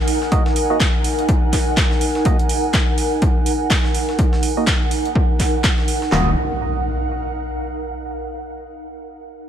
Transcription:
Already playing: analog synth pad D#4 A#4 G#5, ambient pad D#4 A#4 F#5
0.08 closed hi-hat, open hi-hat
0.22 snare
0.32 synth stab A#3 D#4 F#4 D#5, kick, closed hi-hat
0.46 snare
0.56 closed hi-hat, open hi-hat
0.70 synth stab A#3 D#4 F#4 D#5
0.80 kick, snare, clap, closed hi-hat
1.04 closed hi-hat, open hi-hat
1.19 closed hi-hat
1.29 kick, closed hi-hat
1.53 kick, clap, closed hi-hat, open hi-hat
1.77 kick, snare, clap, closed hi-hat
1.91 snare
2.01 closed hi-hat, open hi-hat
2.15 snare
2.25 synth stab A#3 D#4 F#4 D#5, kick, closed hi-hat
2.39 closed hi-hat
2.49 closed hi-hat, open hi-hat
2.73 kick, snare, clap, closed hi-hat
2.98 closed hi-hat, open hi-hat
3.22 kick, closed hi-hat
3.46 closed hi-hat, open hi-hat
3.70 kick, snare, clap, open hi-hat
3.84 snare
3.94 closed hi-hat, open hi-hat
4.09 snare
4.19 kick, closed hi-hat
4.33 snare
4.43 closed hi-hat, open hi-hat
4.57 synth stab A#3 D#4 F#4 D#5
4.67 kick, snare, clap, closed hi-hat
4.91 closed hi-hat, open hi-hat
5.05 closed hi-hat
5.15 kick
5.40 kick, clap, closed hi-hat, open hi-hat
5.64 kick, snare, clap, closed hi-hat
5.78 snare
5.88 closed hi-hat, open hi-hat
6.02 snare
6.12 wobble bass D#1, synth stab A#3 D#4 F#4 D#5, ambient pad D#4, snare, clap, impact
6.21 ambient pad A#4
6.28 ambient pad F5
6.34 ambient pad F#5

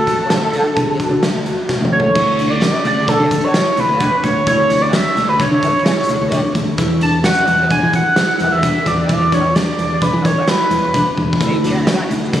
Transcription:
Already playing: analog synth lead A4
0.07 kick, snare, closed hi-hat
0.30 fingered electric bass D2, vibraphone A4, snare, closed hi-hat
0.53 closed hi-hat
0.77 fingered electric bass D3, vibraphone G#4, kick, closed hi-hat
1.00 vibraphone F#4, kick, closed hi-hat
1.11 fingered electric bass D3
1.23 snare, closed hi-hat
1.34 fingered electric bass D2
1.46 vibraphone F#4, closed hi-hat
1.69 kick, snare
1.81 fingered electric bass D2, mid tom
1.92 vibraphone A4, analog synth lead C#5
2.00 floor tom
2.15 fingered electric bass D2, vibraphone E4, kick, crash
2.39 vibraphone D4, closed hi-hat
2.50 analog synth lead D5
2.62 vibraphone C#4, snare, closed hi-hat
2.85 fingered electric bass D2, analog synth lead D5, closed hi-hat
3.08 vibraphone D4, analog synth lead A4, kick, closed hi-hat
3.20 fingered electric bass D3
3.31 kick, closed hi-hat
3.44 analog synth lead C#5
3.54 vibraphone E4, snare, closed hi-hat
3.77 fingered electric bass D2, analog synth lead B4, closed hi-hat
3.89 fingered electric bass D2
4.00 vibraphone D4, kick, closed hi-hat
4.24 fingered electric bass D2, analog synth lead C#5, kick, closed hi-hat
4.47 fingered electric bass D2, vibraphone E4, analog synth lead C#5, kick, closed hi-hat
4.70 vibraphone D4, snare, closed hi-hat
4.82 analog synth lead D5
4.92 vibraphone C#4, analog synth lead E5, snare, closed hi-hat
5.17 fingered electric bass D2, snare, closed hi-hat
5.29 analog synth lead B4
5.39 vibraphone D4, analog synth lead C#5, kick, snare, closed hi-hat
5.52 fingered electric bass D3
5.63 kick, closed hi-hat
5.85 vibraphone E4, snare, closed hi-hat
6.09 fingered electric bass D2, closed hi-hat
6.21 fingered electric bass D2
6.32 vibraphone D4, kick, closed hi-hat
6.55 fingered electric bass D2, kick, closed hi-hat
6.78 fingered electric bass E2, vibraphone E4, kick, closed hi-hat
7.01 vibraphone D4, analog synth lead A5, closed hi-hat
7.24 vibraphone C#4, analog synth lead F#5, snare, closed hi-hat
7.47 fingered electric bass E2, closed hi-hat
7.70 vibraphone D4, analog synth lead G#5, kick, closed hi-hat
7.83 fingered electric bass E3
7.93 analog synth lead F#5, kick, closed hi-hat
8.16 vibraphone E4, snare, closed hi-hat
8.39 fingered electric bass E2, closed hi-hat
8.44 analog synth lead F#5
8.52 fingered electric bass E2, analog synth lead E5
8.63 vibraphone D4, kick, snare, closed hi-hat
8.86 fingered electric bass E2, analog synth lead D5, kick, snare, closed hi-hat
9.09 fingered electric bass E2, vibraphone E4, kick, closed hi-hat
9.32 vibraphone D4, analog synth lead C#5, kick, snare, closed hi-hat
9.55 vibraphone D4, analog synth lead D5, snare, closed hi-hat
9.79 fingered electric bass E2, closed hi-hat
10.01 vibraphone D4, analog synth lead B4, kick, closed hi-hat
10.13 fingered electric bass E3
10.25 analog synth lead C#5, kick, snare, closed hi-hat
10.48 vibraphone E4, analog synth lead B4, snare, closed hi-hat
10.71 fingered electric bass E2, closed hi-hat
10.82 fingered electric bass E2
10.94 vibraphone D4, kick, closed hi-hat
11.18 fingered electric bass E2, kick
11.33 kick
11.40 fingered electric bass D2, vibraphone E4, kick, closed hi-hat
11.63 vibraphone D4, snare, closed hi-hat
11.87 vibraphone C#4, snare, closed hi-hat
12.11 fingered electric bass D2, closed hi-hat
12.33 vibraphone D4, kick, snare, closed hi-hat

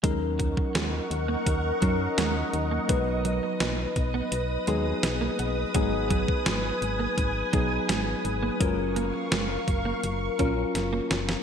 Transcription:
0.03 fm bass D#2, tine electric piano F#3 C#4 D#4 A#4, clean electric guitar G#3, string machine A#4 D#5 F#5 C#6, kick, closed hi-hat
0.39 clean electric guitar F#3, kick, closed hi-hat
0.57 muted clean electric guitar stroke, kick
0.75 fm bass D#2, clean electric guitar G#3, snare, closed hi-hat
0.93 muted clean electric guitar stroke
1.11 fm bass D#2, closed hi-hat
1.28 clean electric guitar A#3
1.46 fm bass D#2, kick, closed hi-hat
1.82 fm bass F#2, tine electric piano F#3 C#4 D#4 A#4, clean electric guitar F#3, kick, closed hi-hat
2.18 fm bass D#2, clean electric guitar G#3, snare, closed hi-hat
2.53 fm bass D#2, muted clean electric guitar stroke, closed hi-hat
2.71 clean electric guitar A#3
2.88 fm bass B1, tine electric piano F#3 B3 D#4 B4, clean electric guitar G#3, string machine B4 D#6, kick, closed hi-hat
3.25 clean electric guitar F#3, closed hi-hat
3.43 muted clean electric guitar stroke
3.60 fm bass B1, clean electric guitar A#3, snare, closed hi-hat
3.78 muted clean electric guitar stroke
3.96 fm bass B1, kick, closed hi-hat
4.14 clean electric guitar B3
4.32 fm bass B1, closed hi-hat
4.67 fm bass D#2, tine electric piano F#3 B3 D#4 G#4, clean electric guitar G#3, closed hi-hat
5.03 fm bass B1, muted clean electric guitar stroke, snare, closed hi-hat
5.21 clean electric guitar A#3
5.39 fm bass B1, clean electric guitar B3, closed hi-hat
5.74 fm bass G#1, tine electric piano F#3 B3 D#4 G#4, clean electric guitar G#3, string machine G#5, kick, closed hi-hat
6.10 clean electric guitar F#3, kick, closed hi-hat
6.28 muted clean electric guitar stroke, kick
6.46 fm bass G#1, clean electric guitar G#3, snare, closed hi-hat
6.64 muted clean electric guitar stroke
6.82 fm bass G#1, closed hi-hat
6.99 clean electric guitar A#3
7.18 fm bass G#1, kick, closed hi-hat
7.53 fm bass B1, tine electric piano F#3 B3 D#4 G#4, clean electric guitar F#3, kick, closed hi-hat
7.89 fm bass G#1, clean electric guitar G#3, snare, closed hi-hat
8.25 fm bass G#1, muted clean electric guitar stroke, closed hi-hat
8.43 clean electric guitar A#3
8.60 fm bass F#1, tine electric piano F#3 C#4 F4 A#4, clean electric guitar G#3, string machine A#4 F5 C#6, kick, closed hi-hat
8.96 clean electric guitar A#3, closed hi-hat
9.14 muted clean electric guitar stroke
9.32 fm bass F#1, clean electric guitar G#3, snare, closed hi-hat
9.50 muted clean electric guitar stroke
9.68 fm bass F#1, kick, closed hi-hat
9.85 clean electric guitar A#3
10.04 fm bass F#1, closed hi-hat
10.39 fm bass A#1, tine electric piano F#3 C#4 F4 A#4, clean electric guitar C#4, kick, closed hi-hat
10.75 fm bass F#1, muted clean electric guitar stroke, snare, closed hi-hat
10.93 clean electric guitar A#3
11.11 fm bass F#1, clean electric guitar C#4, snare, closed hi-hat
11.29 snare

